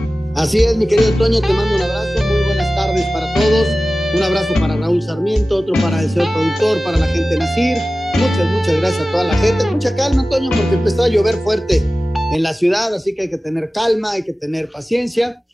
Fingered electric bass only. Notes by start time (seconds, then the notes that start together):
Already playing: D2
0.98 B1
2.17 C2
3.36 D2
4.56 A2
5.76 G2
6.96 E2
8.14 F#2
9.33 G2
10.52 E2
11.71 D2